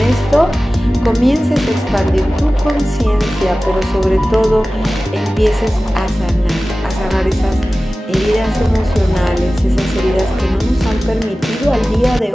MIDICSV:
0, 0, Header, 1, 6, 480
1, 0, Start_track
1, 0, Tempo, 410959
1, 864, Time_signature, 4, 2, 24, 8
1, 14239, End_track
2, 0, Start_track
2, 0, Title_t, "Distorted electric guitar"
2, 0, Program_c, 0, 30
2, 141, Note_on_c, 0, 70, 110
2, 146, Note_on_c, 0, 67, 80
2, 152, Note_on_c, 0, 65, 88
2, 242, Note_off_c, 0, 65, 0
2, 242, Note_off_c, 0, 67, 0
2, 242, Note_off_c, 0, 70, 0
2, 620, Note_on_c, 0, 70, 100
2, 626, Note_on_c, 0, 67, 79
2, 632, Note_on_c, 0, 65, 85
2, 722, Note_off_c, 0, 65, 0
2, 722, Note_off_c, 0, 67, 0
2, 722, Note_off_c, 0, 70, 0
2, 2187, Note_on_c, 0, 70, 81
2, 2194, Note_on_c, 0, 67, 74
2, 2199, Note_on_c, 0, 65, 75
2, 2279, Note_off_c, 0, 65, 0
2, 2279, Note_off_c, 0, 67, 0
2, 2279, Note_off_c, 0, 70, 0
2, 3982, Note_on_c, 0, 70, 114
2, 3987, Note_on_c, 0, 67, 86
2, 3992, Note_on_c, 0, 65, 85
2, 4082, Note_off_c, 0, 65, 0
2, 4082, Note_off_c, 0, 67, 0
2, 4082, Note_off_c, 0, 70, 0
2, 4461, Note_on_c, 0, 70, 101
2, 4466, Note_on_c, 0, 67, 79
2, 4471, Note_on_c, 0, 65, 68
2, 4562, Note_off_c, 0, 65, 0
2, 4562, Note_off_c, 0, 67, 0
2, 4562, Note_off_c, 0, 70, 0
2, 6027, Note_on_c, 0, 70, 106
2, 6031, Note_on_c, 0, 67, 86
2, 6034, Note_on_c, 0, 65, 85
2, 6118, Note_off_c, 0, 65, 0
2, 6118, Note_off_c, 0, 67, 0
2, 6119, Note_off_c, 0, 70, 0
2, 6381, Note_on_c, 0, 70, 98
2, 6387, Note_on_c, 0, 67, 81
2, 6393, Note_on_c, 0, 65, 80
2, 6537, Note_off_c, 0, 65, 0
2, 6538, Note_off_c, 0, 67, 0
2, 6538, Note_off_c, 0, 70, 0
2, 7823, Note_on_c, 0, 72, 115
2, 7824, Note_on_c, 0, 68, 89
2, 7829, Note_on_c, 0, 63, 83
2, 7922, Note_off_c, 0, 63, 0
2, 7922, Note_off_c, 0, 68, 0
2, 7922, Note_off_c, 0, 72, 0
2, 8302, Note_on_c, 0, 72, 95
2, 8307, Note_on_c, 0, 68, 84
2, 8312, Note_on_c, 0, 63, 90
2, 8402, Note_off_c, 0, 63, 0
2, 8402, Note_off_c, 0, 68, 0
2, 8402, Note_off_c, 0, 72, 0
2, 9866, Note_on_c, 0, 72, 94
2, 9871, Note_on_c, 0, 68, 69
2, 9878, Note_on_c, 0, 63, 80
2, 9959, Note_off_c, 0, 63, 0
2, 9959, Note_off_c, 0, 68, 0
2, 9959, Note_off_c, 0, 72, 0
2, 11661, Note_on_c, 0, 72, 110
2, 11665, Note_on_c, 0, 68, 88
2, 11670, Note_on_c, 0, 63, 88
2, 11762, Note_off_c, 0, 63, 0
2, 11762, Note_off_c, 0, 68, 0
2, 11762, Note_off_c, 0, 72, 0
2, 12142, Note_on_c, 0, 72, 95
2, 12145, Note_on_c, 0, 68, 89
2, 12149, Note_on_c, 0, 63, 80
2, 12242, Note_off_c, 0, 63, 0
2, 12242, Note_off_c, 0, 68, 0
2, 12242, Note_off_c, 0, 72, 0
2, 13708, Note_on_c, 0, 72, 95
2, 13711, Note_on_c, 0, 68, 71
2, 13716, Note_on_c, 0, 63, 67
2, 13799, Note_off_c, 0, 63, 0
2, 13799, Note_off_c, 0, 68, 0
2, 13799, Note_off_c, 0, 72, 0
2, 14239, End_track
3, 0, Start_track
3, 0, Title_t, "Analog synth pad"
3, 0, Program_c, 1, 89
3, 0, Note_on_c, 1, 55, 86
3, 0, Note_on_c, 1, 62, 77
3, 0, Note_on_c, 1, 65, 76
3, 0, Note_on_c, 1, 70, 91
3, 6578, Note_off_c, 1, 55, 0
3, 6578, Note_off_c, 1, 62, 0
3, 6578, Note_off_c, 1, 65, 0
3, 6578, Note_off_c, 1, 70, 0
3, 6625, Note_on_c, 1, 56, 84
3, 6625, Note_on_c, 1, 60, 78
3, 6625, Note_on_c, 1, 63, 96
3, 14239, Note_off_c, 1, 56, 0
3, 14239, Note_off_c, 1, 60, 0
3, 14239, Note_off_c, 1, 63, 0
3, 14239, End_track
4, 0, Start_track
4, 0, Title_t, "Wobble bass"
4, 0, Program_c, 2, 39
4, 0, Note_on_c, 2, 31, 97
4, 126, Note_off_c, 2, 31, 0
4, 625, Note_on_c, 2, 34, 97
4, 1291, Note_off_c, 2, 34, 0
4, 1291, Note_on_c, 2, 33, 97
4, 1566, Note_off_c, 2, 33, 0
4, 1825, Note_on_c, 2, 31, 96
4, 1930, Note_off_c, 2, 31, 0
4, 2191, Note_on_c, 2, 31, 104
4, 2287, Note_off_c, 2, 31, 0
4, 3265, Note_on_c, 2, 31, 95
4, 3966, Note_off_c, 2, 31, 0
4, 4465, Note_on_c, 2, 34, 98
4, 5406, Note_off_c, 2, 34, 0
4, 5904, Note_on_c, 2, 43, 101
4, 6250, Note_off_c, 2, 43, 0
4, 7104, Note_on_c, 2, 32, 93
4, 7806, Note_off_c, 2, 32, 0
4, 8304, Note_on_c, 2, 36, 97
4, 9246, Note_off_c, 2, 36, 0
4, 9504, Note_on_c, 2, 32, 99
4, 9610, Note_off_c, 2, 32, 0
4, 9870, Note_on_c, 2, 32, 103
4, 9966, Note_off_c, 2, 32, 0
4, 10944, Note_on_c, 2, 32, 99
4, 11646, Note_off_c, 2, 32, 0
4, 12144, Note_on_c, 2, 36, 100
4, 13086, Note_off_c, 2, 36, 0
4, 13584, Note_on_c, 2, 32, 101
4, 14046, Note_off_c, 2, 32, 0
4, 14065, Note_on_c, 2, 27, 97
4, 14239, Note_off_c, 2, 27, 0
4, 14239, End_track
5, 0, Start_track
5, 0, Title_t, "Wobble bass"
5, 0, Program_c, 3, 39
5, 144, Note_on_c, 3, 31, 97
5, 606, Note_off_c, 3, 31, 0
5, 1950, Note_on_c, 3, 43, 101
5, 2170, Note_off_c, 3, 43, 0
5, 2304, Note_on_c, 3, 38, 92
5, 2766, Note_off_c, 3, 38, 0
5, 2785, Note_on_c, 3, 31, 94
5, 3246, Note_off_c, 3, 31, 0
5, 3984, Note_on_c, 3, 31, 97
5, 4446, Note_off_c, 3, 31, 0
5, 5423, Note_on_c, 3, 31, 103
5, 5886, Note_off_c, 3, 31, 0
5, 6270, Note_on_c, 3, 31, 102
5, 6366, Note_off_c, 3, 31, 0
5, 6383, Note_on_c, 3, 31, 95
5, 6606, Note_off_c, 3, 31, 0
5, 6623, Note_on_c, 3, 32, 95
5, 7086, Note_off_c, 3, 32, 0
5, 7823, Note_on_c, 3, 32, 98
5, 8286, Note_off_c, 3, 32, 0
5, 9629, Note_on_c, 3, 32, 96
5, 9850, Note_off_c, 3, 32, 0
5, 9983, Note_on_c, 3, 27, 98
5, 10446, Note_off_c, 3, 27, 0
5, 10464, Note_on_c, 3, 32, 95
5, 10926, Note_off_c, 3, 32, 0
5, 11664, Note_on_c, 3, 32, 98
5, 12126, Note_off_c, 3, 32, 0
5, 14239, End_track
6, 0, Start_track
6, 0, Title_t, "Drums"
6, 144, Note_on_c, 9, 42, 55
6, 261, Note_off_c, 9, 42, 0
6, 384, Note_on_c, 9, 42, 81
6, 501, Note_off_c, 9, 42, 0
6, 624, Note_on_c, 9, 26, 50
6, 624, Note_on_c, 9, 42, 56
6, 625, Note_on_c, 9, 36, 62
6, 741, Note_off_c, 9, 26, 0
6, 741, Note_off_c, 9, 36, 0
6, 741, Note_off_c, 9, 42, 0
6, 865, Note_on_c, 9, 36, 125
6, 865, Note_on_c, 9, 42, 83
6, 981, Note_off_c, 9, 36, 0
6, 981, Note_off_c, 9, 42, 0
6, 1105, Note_on_c, 9, 36, 68
6, 1105, Note_on_c, 9, 42, 58
6, 1221, Note_off_c, 9, 36, 0
6, 1221, Note_off_c, 9, 42, 0
6, 1231, Note_on_c, 9, 26, 51
6, 1345, Note_on_c, 9, 42, 83
6, 1348, Note_off_c, 9, 26, 0
6, 1462, Note_off_c, 9, 42, 0
6, 1585, Note_on_c, 9, 46, 97
6, 1702, Note_off_c, 9, 46, 0
6, 1825, Note_on_c, 9, 38, 121
6, 1825, Note_on_c, 9, 42, 81
6, 1942, Note_off_c, 9, 38, 0
6, 1942, Note_off_c, 9, 42, 0
6, 1951, Note_on_c, 9, 26, 52
6, 2066, Note_on_c, 9, 42, 58
6, 2068, Note_off_c, 9, 26, 0
6, 2182, Note_off_c, 9, 42, 0
6, 2306, Note_on_c, 9, 42, 84
6, 2423, Note_off_c, 9, 42, 0
6, 2431, Note_on_c, 9, 36, 112
6, 2545, Note_on_c, 9, 26, 50
6, 2545, Note_on_c, 9, 42, 56
6, 2547, Note_off_c, 9, 36, 0
6, 2662, Note_off_c, 9, 26, 0
6, 2662, Note_off_c, 9, 42, 0
6, 2785, Note_on_c, 9, 36, 127
6, 2785, Note_on_c, 9, 42, 76
6, 2902, Note_off_c, 9, 36, 0
6, 2902, Note_off_c, 9, 42, 0
6, 3025, Note_on_c, 9, 42, 55
6, 3142, Note_off_c, 9, 42, 0
6, 3151, Note_on_c, 9, 26, 55
6, 3265, Note_on_c, 9, 42, 83
6, 3268, Note_off_c, 9, 26, 0
6, 3382, Note_off_c, 9, 42, 0
6, 3505, Note_on_c, 9, 36, 111
6, 3505, Note_on_c, 9, 46, 94
6, 3622, Note_off_c, 9, 36, 0
6, 3622, Note_off_c, 9, 46, 0
6, 3745, Note_on_c, 9, 38, 123
6, 3745, Note_on_c, 9, 42, 81
6, 3862, Note_off_c, 9, 38, 0
6, 3862, Note_off_c, 9, 42, 0
6, 3985, Note_on_c, 9, 42, 52
6, 4102, Note_off_c, 9, 42, 0
6, 4225, Note_on_c, 9, 42, 81
6, 4341, Note_off_c, 9, 42, 0
6, 4464, Note_on_c, 9, 26, 53
6, 4464, Note_on_c, 9, 36, 64
6, 4464, Note_on_c, 9, 42, 54
6, 4581, Note_off_c, 9, 26, 0
6, 4581, Note_off_c, 9, 36, 0
6, 4581, Note_off_c, 9, 42, 0
6, 4704, Note_on_c, 9, 36, 124
6, 4704, Note_on_c, 9, 42, 73
6, 4821, Note_off_c, 9, 36, 0
6, 4821, Note_off_c, 9, 42, 0
6, 4944, Note_on_c, 9, 36, 67
6, 4945, Note_on_c, 9, 42, 52
6, 5061, Note_off_c, 9, 36, 0
6, 5062, Note_off_c, 9, 42, 0
6, 5071, Note_on_c, 9, 26, 57
6, 5184, Note_on_c, 9, 42, 77
6, 5187, Note_off_c, 9, 26, 0
6, 5301, Note_off_c, 9, 42, 0
6, 5424, Note_on_c, 9, 26, 66
6, 5424, Note_on_c, 9, 46, 94
6, 5541, Note_off_c, 9, 26, 0
6, 5541, Note_off_c, 9, 46, 0
6, 5664, Note_on_c, 9, 38, 123
6, 5664, Note_on_c, 9, 42, 75
6, 5781, Note_off_c, 9, 38, 0
6, 5781, Note_off_c, 9, 42, 0
6, 5790, Note_on_c, 9, 26, 55
6, 5904, Note_on_c, 9, 42, 50
6, 5907, Note_off_c, 9, 26, 0
6, 6021, Note_off_c, 9, 42, 0
6, 6144, Note_on_c, 9, 42, 81
6, 6261, Note_off_c, 9, 42, 0
6, 6269, Note_on_c, 9, 36, 115
6, 6384, Note_on_c, 9, 26, 55
6, 6384, Note_on_c, 9, 42, 53
6, 6386, Note_off_c, 9, 36, 0
6, 6501, Note_off_c, 9, 26, 0
6, 6501, Note_off_c, 9, 42, 0
6, 6624, Note_on_c, 9, 36, 124
6, 6624, Note_on_c, 9, 42, 73
6, 6624, Note_on_c, 9, 49, 64
6, 6740, Note_off_c, 9, 36, 0
6, 6741, Note_off_c, 9, 42, 0
6, 6741, Note_off_c, 9, 49, 0
6, 6864, Note_on_c, 9, 42, 52
6, 6981, Note_off_c, 9, 42, 0
6, 6989, Note_on_c, 9, 26, 59
6, 7103, Note_on_c, 9, 42, 74
6, 7103, Note_on_c, 9, 49, 47
6, 7106, Note_off_c, 9, 26, 0
6, 7220, Note_off_c, 9, 42, 0
6, 7220, Note_off_c, 9, 49, 0
6, 7344, Note_on_c, 9, 36, 107
6, 7344, Note_on_c, 9, 46, 91
6, 7461, Note_off_c, 9, 36, 0
6, 7461, Note_off_c, 9, 46, 0
6, 7584, Note_on_c, 9, 38, 119
6, 7584, Note_on_c, 9, 42, 76
6, 7584, Note_on_c, 9, 49, 64
6, 7701, Note_off_c, 9, 38, 0
6, 7701, Note_off_c, 9, 42, 0
6, 7701, Note_off_c, 9, 49, 0
6, 7824, Note_on_c, 9, 42, 51
6, 7941, Note_off_c, 9, 42, 0
6, 8064, Note_on_c, 9, 42, 80
6, 8064, Note_on_c, 9, 49, 47
6, 8181, Note_off_c, 9, 42, 0
6, 8181, Note_off_c, 9, 49, 0
6, 8304, Note_on_c, 9, 36, 61
6, 8305, Note_on_c, 9, 26, 53
6, 8305, Note_on_c, 9, 42, 52
6, 8421, Note_off_c, 9, 36, 0
6, 8422, Note_off_c, 9, 26, 0
6, 8422, Note_off_c, 9, 42, 0
6, 8544, Note_on_c, 9, 36, 120
6, 8545, Note_on_c, 9, 42, 70
6, 8545, Note_on_c, 9, 49, 66
6, 8661, Note_off_c, 9, 36, 0
6, 8662, Note_off_c, 9, 42, 0
6, 8662, Note_off_c, 9, 49, 0
6, 8784, Note_on_c, 9, 36, 62
6, 8784, Note_on_c, 9, 42, 50
6, 8901, Note_off_c, 9, 36, 0
6, 8901, Note_off_c, 9, 42, 0
6, 8910, Note_on_c, 9, 26, 54
6, 9024, Note_on_c, 9, 42, 76
6, 9024, Note_on_c, 9, 49, 47
6, 9027, Note_off_c, 9, 26, 0
6, 9141, Note_off_c, 9, 42, 0
6, 9141, Note_off_c, 9, 49, 0
6, 9265, Note_on_c, 9, 46, 92
6, 9381, Note_off_c, 9, 46, 0
6, 9504, Note_on_c, 9, 38, 114
6, 9504, Note_on_c, 9, 42, 80
6, 9504, Note_on_c, 9, 49, 65
6, 9621, Note_off_c, 9, 38, 0
6, 9621, Note_off_c, 9, 42, 0
6, 9621, Note_off_c, 9, 49, 0
6, 9630, Note_on_c, 9, 26, 56
6, 9744, Note_on_c, 9, 42, 52
6, 9747, Note_off_c, 9, 26, 0
6, 9861, Note_off_c, 9, 42, 0
6, 9984, Note_on_c, 9, 42, 78
6, 9984, Note_on_c, 9, 49, 49
6, 10101, Note_off_c, 9, 42, 0
6, 10101, Note_off_c, 9, 49, 0
6, 10110, Note_on_c, 9, 36, 104
6, 10224, Note_on_c, 9, 26, 55
6, 10224, Note_on_c, 9, 42, 52
6, 10227, Note_off_c, 9, 36, 0
6, 10341, Note_off_c, 9, 26, 0
6, 10341, Note_off_c, 9, 42, 0
6, 10464, Note_on_c, 9, 36, 118
6, 10464, Note_on_c, 9, 42, 74
6, 10464, Note_on_c, 9, 49, 66
6, 10581, Note_off_c, 9, 36, 0
6, 10581, Note_off_c, 9, 42, 0
6, 10581, Note_off_c, 9, 49, 0
6, 10704, Note_on_c, 9, 42, 51
6, 10821, Note_off_c, 9, 42, 0
6, 10829, Note_on_c, 9, 26, 55
6, 10944, Note_on_c, 9, 42, 81
6, 10944, Note_on_c, 9, 49, 51
6, 10946, Note_off_c, 9, 26, 0
6, 11061, Note_off_c, 9, 42, 0
6, 11061, Note_off_c, 9, 49, 0
6, 11184, Note_on_c, 9, 36, 99
6, 11184, Note_on_c, 9, 46, 97
6, 11301, Note_off_c, 9, 36, 0
6, 11301, Note_off_c, 9, 46, 0
6, 11424, Note_on_c, 9, 38, 115
6, 11424, Note_on_c, 9, 42, 76
6, 11424, Note_on_c, 9, 49, 66
6, 11540, Note_off_c, 9, 38, 0
6, 11540, Note_off_c, 9, 42, 0
6, 11540, Note_off_c, 9, 49, 0
6, 11664, Note_on_c, 9, 42, 52
6, 11781, Note_off_c, 9, 42, 0
6, 11904, Note_on_c, 9, 42, 78
6, 11904, Note_on_c, 9, 49, 50
6, 12021, Note_off_c, 9, 42, 0
6, 12021, Note_off_c, 9, 49, 0
6, 12144, Note_on_c, 9, 36, 58
6, 12144, Note_on_c, 9, 42, 55
6, 12261, Note_off_c, 9, 36, 0
6, 12261, Note_off_c, 9, 42, 0
6, 12384, Note_on_c, 9, 36, 121
6, 12384, Note_on_c, 9, 42, 80
6, 12384, Note_on_c, 9, 49, 68
6, 12501, Note_off_c, 9, 36, 0
6, 12501, Note_off_c, 9, 42, 0
6, 12501, Note_off_c, 9, 49, 0
6, 12624, Note_on_c, 9, 36, 63
6, 12624, Note_on_c, 9, 38, 62
6, 12624, Note_on_c, 9, 42, 53
6, 12741, Note_off_c, 9, 36, 0
6, 12741, Note_off_c, 9, 38, 0
6, 12741, Note_off_c, 9, 42, 0
6, 12750, Note_on_c, 9, 26, 55
6, 12864, Note_on_c, 9, 42, 83
6, 12864, Note_on_c, 9, 49, 48
6, 12867, Note_off_c, 9, 26, 0
6, 12981, Note_off_c, 9, 42, 0
6, 12981, Note_off_c, 9, 49, 0
6, 13104, Note_on_c, 9, 26, 61
6, 13104, Note_on_c, 9, 46, 104
6, 13221, Note_off_c, 9, 26, 0
6, 13221, Note_off_c, 9, 46, 0
6, 13344, Note_on_c, 9, 38, 113
6, 13344, Note_on_c, 9, 42, 85
6, 13344, Note_on_c, 9, 49, 66
6, 13461, Note_off_c, 9, 38, 0
6, 13461, Note_off_c, 9, 42, 0
6, 13461, Note_off_c, 9, 49, 0
6, 13469, Note_on_c, 9, 26, 52
6, 13585, Note_on_c, 9, 42, 54
6, 13586, Note_off_c, 9, 26, 0
6, 13701, Note_off_c, 9, 42, 0
6, 13824, Note_on_c, 9, 42, 84
6, 13824, Note_on_c, 9, 49, 50
6, 13941, Note_off_c, 9, 42, 0
6, 13941, Note_off_c, 9, 49, 0
6, 13950, Note_on_c, 9, 36, 104
6, 14064, Note_on_c, 9, 38, 61
6, 14064, Note_on_c, 9, 42, 55
6, 14067, Note_off_c, 9, 36, 0
6, 14181, Note_off_c, 9, 38, 0
6, 14181, Note_off_c, 9, 42, 0
6, 14191, Note_on_c, 9, 38, 77
6, 14239, Note_off_c, 9, 38, 0
6, 14239, End_track
0, 0, End_of_file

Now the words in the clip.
esto comiences a expandir tu conciencia, pero sobre todo empieces a sanar, a sanar esas heridas emocionales, esas heridas que no nos han permitido al día de